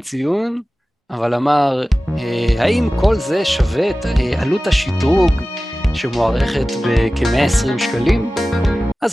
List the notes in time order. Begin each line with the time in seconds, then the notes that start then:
1.92 D#2 F#3 D#4 C#5, kick
2.08 D#2
2.21 open hi-hat
2.48 kick
2.64 F#2
2.77 D#2, open hi-hat
2.92 A#1
3.04 C#2, kick
3.33 open hi-hat
3.48 D#2
3.60 D#2, kick
3.89 A#1, open hi-hat
4.04 A#1
4.16 D#5, kick
4.32 D#2
4.45 open hi-hat
4.72 kick
4.88 F#2
5.01 D#2, open hi-hat
5.16 A#1
5.28 C#2, kick
5.57 open hi-hat
5.72 D#2
5.85 D#2, kick
6.13 A#1 G#3 C#4 A#4, open hi-hat
6.28 A#1
6.39 G#3 A#3 C#4 F4 A#4, kick
6.56 A#1
6.69 open hi-hat
6.84 F3
6.97 A#2, kick
7.13 C#2
7.25 A#1 A#3, open hi-hat
7.40 F2 A#3
7.53 G#1 A#3, kick
7.68 G#3
7.81 A#3, open hi-hat
7.97 A#1
8.09 A#1 A#2, kick
8.36 F2 G#3 A#3 C#4 F4 A#4, open hi-hat
8.52 F2 A#3
8.64 G#3 A#3 C#4 F4 A#4, kick
8.80 A#1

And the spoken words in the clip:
ציון אבל אמר אה, האם כל זה שווה את אה, עלות השדרוג שמוערכת בכ-120 שקלים? אז